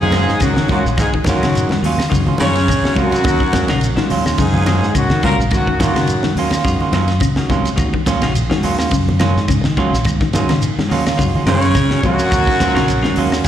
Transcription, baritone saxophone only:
0.00 0.39 G#2 medium
0.43 0.68 F#2 medium
0.71 0.83 F#2 medium
0.98 1.10 G#2 medium
1.27 1.79 F#2 medium
2.40 2.99 C#3 loud
2.97 4.10 F#2 medium
4.39 4.92 G#2 medium
4.97 5.22 F#2 medium
5.23 5.36 A#2 medium
5.51 5.78 F#2 medium
5.82 6.34 F#2 medium
11.47 12.00 C#3 loud
12.03 13.42 F#2 loud
13.44 13.48 G#2 medium

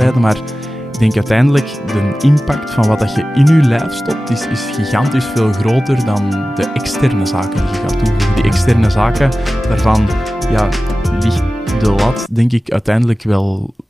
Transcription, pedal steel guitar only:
1.89 2.54 D5 medium
2.52 3.15 F5 medium
3.16 3.45 G5 medium
3.47 3.62 F5 medium
3.63 3.77 G5 medium
3.78 4.43 F5 medium
4.41 5.06 D5 medium
5.04 5.64 F5 medium
5.68 6.32 G5 medium
6.32 7.22 F5 medium
6.95 7.59 D4 medium
7.58 8.21 F4 loud
8.21 8.48 G4 loud
8.49 8.68 F4 loud
8.49 8.52 G4 medium
8.69 8.84 G4 medium
8.84 9.46 F4 loud
9.46 10.06 E4 loud
10.09 10.72 F4 loud
10.73 11.05 G4 loud
11.05 11.37 F4 loud
11.36 11.69 D4 loud
11.68 11.77 C4 loud
12.00 12.26 E4 loud

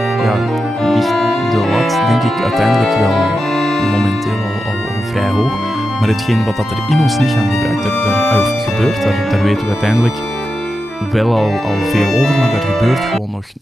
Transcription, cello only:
0.00 0.76 A#2 loud
0.76 0.92 A2 medium
0.91 1.05 G2 medium
1.06 1.12 A2 medium
1.20 1.33 A#2 medium
1.34 1.50 C3 medium
1.48 1.62 D3 medium
1.63 2.06 E3 medium
2.07 2.13 D3 medium
2.23 2.28 C#3 medium
2.37 2.42 F3 medium
2.51 2.96 E3 medium
2.95 3.08 D3 medium
3.08 3.25 C#3 medium
3.23 3.39 E3 medium
3.37 3.82 D3 medium
3.82 3.88 C3 medium
3.97 4.10 A#2 medium
4.11 4.25 A2 medium
4.26 4.58 G2 medium
4.56 4.87 A2 medium
4.86 5.17 A#2 medium
5.15 5.45 E2 medium
5.45 5.73 G2 medium
5.74 6.03 A2 medium
6.04 6.32 F2 medium
6.33 6.41 G2 medium
6.63 6.92 A2 medium
6.92 7.78 A#2 medium
7.79 7.87 G2 medium
8.08 8.16 A2 medium
8.38 8.67 A#2 medium
8.67 8.96 A2 medium
8.97 9.28 G2 medium
9.27 9.58 F2 medium
9.56 11.06 D2 medium
11.36 11.63 D3 medium
11.66 11.94 E3 medium
11.95 12.03 F3 medium
12.24 12.55 C#3 loud
12.53 12.82 E3 medium
12.82 13.13 F3 medium
13.12 13.18 G3 loud

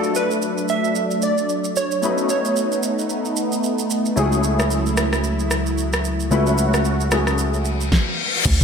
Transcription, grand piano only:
0.00 1.98 A3 medium
0.00 1.98 D4 medium
0.00 1.99 E4 medium
0.00 2.02 F#4 medium
0.00 1.99 D5 medium
2.02 4.13 A3 medium
2.02 4.13 C#4 medium
2.02 4.13 D#4 medium
2.02 4.13 F#4 medium
2.02 4.14 B4 medium
4.16 6.27 A3 medium
4.16 6.27 C#4 medium
4.16 6.27 E4 medium
4.16 6.28 F#4 medium
4.16 6.28 G#4 medium
6.31 7.10 A3 medium
6.31 7.10 C#4 medium
6.31 7.10 E4 medium
6.31 7.10 F#4 medium
6.31 7.12 B4 medium
7.11 7.92 A3 medium
7.11 7.92 C#4 medium
7.11 7.92 E4 medium
7.11 7.92 F#4 medium
7.11 7.92 G#4 medium

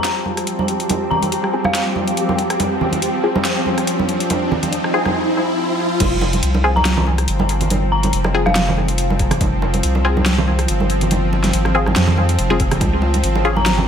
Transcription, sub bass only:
6.00 6.41 F1 medium
6.43 7.26 C2 loud
7.28 8.12 G1 medium
8.13 9.39 F1 loud
9.41 9.82 F1 loud
9.83 10.67 C2 loud
10.69 11.52 G1 medium
11.54 11.95 G#1 loud
11.96 12.37 F2 loud
12.39 12.80 F1 loud
12.81 13.22 C#2 medium
13.24 13.88 G#1 loud

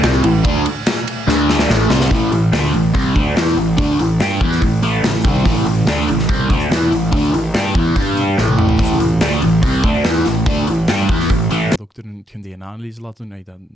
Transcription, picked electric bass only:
0.03 0.22 C2 medium
0.24 0.43 A1 medium
1.27 1.67 D2 medium
1.69 1.89 A1 medium
1.90 2.10 C2 medium
2.11 2.31 A1 medium
2.32 2.51 A1 medium
2.52 2.72 D2 medium
2.74 2.94 A1 medium
2.95 3.14 C2 medium
3.16 3.35 D2 medium
3.37 3.56 E2 medium
3.57 3.77 A1 medium
3.79 3.98 D2 medium
3.99 4.19 A1 medium
4.20 4.39 G2 medium
4.41 4.60 E2 medium
4.62 4.81 A1 medium
4.82 5.02 A1 medium
5.03 5.23 A1 medium
5.25 5.44 C2 medium
5.45 5.65 A1 medium
5.66 5.86 A1 medium
5.87 6.06 D2 medium
6.08 6.28 A1 medium
6.29 6.48 C2 medium
6.50 6.69 D2 medium
6.70 6.90 E2 medium
6.92 7.11 A1 medium
7.13 7.32 D2 medium
7.33 7.53 A1 medium
7.54 7.74 G2 medium
7.75 7.94 E2 medium
7.96 8.35 G2 medium
8.38 8.77 A1 medium
8.79 8.99 A1 medium
9.00 9.20 A1 medium
9.21 9.40 D2 medium
9.43 9.62 A1 medium
9.63 9.82 C2 medium
9.84 10.03 D2 medium
10.05 10.24 E2 medium
10.26 10.46 A1 medium
10.46 10.66 D2 medium
10.67 10.87 A1 medium
10.89 11.08 G2 medium
11.09 11.28 E2 medium
11.30 11.49 A1 medium
11.51 11.70 A1 medium
11.72 11.76 A1 medium

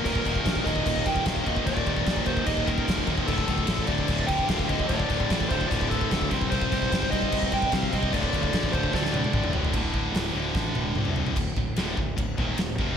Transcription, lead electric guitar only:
0.05 0.68 A#4 loud
0.64 1.07 D#5 loud
1.06 1.25 G5 loud
1.27 1.46 F5 loud
1.44 1.66 D#5 medium
1.66 2.26 D5 loud
2.26 2.46 C5 medium
2.46 2.68 D#5 loud
2.67 3.05 A#4 medium
3.27 3.90 A4 medium
3.86 4.29 D5 medium
4.27 4.47 G5 loud
4.48 4.70 F5 loud
4.68 4.88 D#5 loud
4.88 5.49 D5 loud
5.49 5.68 C5 medium
5.68 5.88 D5 loud
5.88 6.27 A4 loud
6.50 7.11 C5 loud
7.11 7.53 D#5 medium
7.54 7.73 G5 loud
7.73 7.92 F5 loud
7.93 8.12 D#5 medium
8.13 8.72 D5 loud
8.73 8.92 C5 medium
8.94 9.11 D5 medium
9.12 9.51 D5 medium

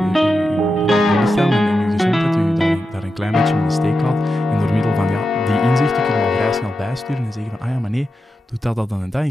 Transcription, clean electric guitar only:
0.00 0.13 F#3 medium
0.00 0.13 F#4 medium
0.15 0.85 D#4 medium
0.15 0.86 D#5 medium
0.89 1.35 G#3 medium
0.89 1.35 G#4 loud
1.37 1.50 F3 medium
1.37 1.49 F4 medium
1.52 1.97 G#3 medium
1.52 1.97 G#4 medium
1.99 2.11 F#3 medium
1.99 2.11 F#4 medium
2.13 2.59 E3 medium
2.13 2.58 E4 medium
2.61 2.73 E3 medium
2.61 2.72 E4 medium
3.35 5.14 D#3 medium

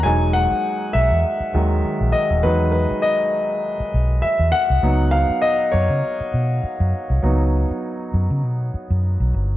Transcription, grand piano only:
0.03 0.90 F#3 medium
0.03 0.90 G#3 soft
0.03 0.91 D#4 medium
0.03 0.35 G#5 medium
0.33 0.90 F#5 loud
0.93 2.09 E5 loud
1.53 1.81 D#3 medium
1.53 1.81 F#3 soft
1.53 1.81 G#3 soft
2.12 2.44 D#5 medium
2.43 2.84 F#3 medium
2.43 2.85 G#3 soft
2.43 2.85 D#4 medium
2.43 2.70 B4 medium
2.72 3.04 B4 medium
3.02 4.26 D#5 medium
4.22 4.54 E5 medium
4.52 5.08 F#5 loud
4.83 5.69 F#3 soft
4.83 5.69 B3 soft
4.83 5.69 D#4 medium
5.11 5.40 F5 medium
5.42 5.73 D#5 medium
5.72 8.98 C#5 medium
7.22 7.63 F#3 medium
7.22 7.64 B3 soft
7.22 7.64 D#4 medium

